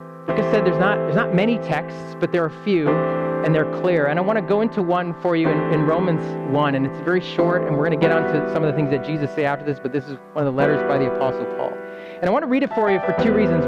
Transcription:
0.00 0.24 E3 medium
0.00 0.25 A3 medium
0.00 0.25 C4 medium
0.00 0.25 E4 medium
0.00 0.25 G4 medium
0.00 0.26 C5 medium
0.28 2.82 E3 medium
0.28 2.83 A3 medium
0.28 2.83 C4 medium
0.28 2.83 E4 medium
0.28 2.83 G4 medium
0.28 2.84 C5 medium
2.86 5.40 E3 medium
2.86 5.41 A3 medium
2.86 5.41 C4 medium
2.86 5.41 D4 medium
2.86 5.41 G4 medium
2.86 5.42 C5 medium
5.44 7.34 E3 medium
5.44 7.35 A3 medium
5.44 7.35 C4 medium
5.44 7.35 D4 medium
5.44 7.35 G4 medium
5.44 7.36 C5 medium
7.38 8.03 E3 medium
7.38 8.03 A3 soft
7.38 8.03 C4 medium
7.38 8.03 D4 soft
7.38 8.03 G4 soft
7.38 8.03 C5 medium
8.02 10.56 G3 medium
8.02 10.57 B3 medium
8.02 10.57 E4 medium
8.02 10.57 F#4 medium
8.02 10.58 B4 medium
10.60 13.14 G3 medium
10.60 13.15 B3 medium
10.60 13.15 E4 medium
10.60 13.15 F#4 medium
10.60 12.51 B4 medium
12.71 12.86 E5 medium
12.71 12.86 A5 medium
12.87 13.03 D5 medium
12.87 13.02 G5 medium
13.03 13.18 B4 medium
13.03 13.34 E5 medium
13.18 13.67 E2 medium
13.18 13.67 G3 medium
13.18 13.67 B3 medium
13.18 13.67 C4 medium
13.18 13.67 E4 medium
13.18 13.67 B4 medium

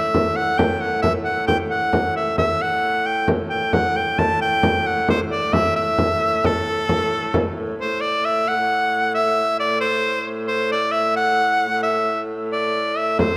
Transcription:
0.00 2.41 A2 medium
0.00 0.38 E5 medium
0.14 frame drum medium
0.36 0.59 F#5 loud
0.58 0.81 G5 medium
0.58 frame drum medium
0.80 1.02 F#5 medium
1.02 1.13 E5 medium
1.02 frame drum medium
1.25 1.46 F#5 medium
1.47 1.58 G5 medium
1.47 frame drum medium
1.71 2.13 F#5 medium
1.93 frame drum medium
2.15 2.37 E5 medium
2.15 frame drum soft
2.38 7.79 A2 medium
2.38 2.64 E5 medium
2.38 frame drum medium
2.62 3.07 F#5 medium
2.62 frame drum soft
3.06 3.28 G5 medium
3.28 frame drum medium
3.50 3.74 G5 medium
3.73 3.97 F#5 loud
3.73 frame drum medium
3.96 4.20 G5 medium
3.96 frame drum soft
4.19 4.41 A5 medium
4.19 frame drum medium
4.42 4.88 G5 loud
4.63 frame drum medium
4.86 5.09 F#5 medium
5.08 5.20 C5 medium
5.08 frame drum medium
5.31 5.55 D5 medium
5.31 frame drum soft
5.53 5.75 E5 medium
5.53 frame drum medium
5.76 6.47 E5 medium
5.98 frame drum medium
6.44 7.57 A4 medium
6.44 frame drum medium
6.68 frame drum soft
6.89 frame drum medium
7.34 frame drum medium
7.79 13.19 A2 medium
7.79 8.02 C5 medium
8.01 8.27 D5 medium
8.25 8.50 E5 medium
8.48 9.14 F#5 loud
9.15 9.56 E5 loud
9.60 9.80 D5 medium
9.81 10.28 C5 medium
10.48 10.69 C5 medium
10.72 10.93 D5 medium
10.92 11.15 E5 medium
11.16 11.80 F#5 loud
11.83 12.21 E5 medium
12.53 12.99 D5 medium
12.97 13.19 E5 medium
13.19 13.37 A2 medium
13.19 13.37 C5 medium
13.19 frame drum medium

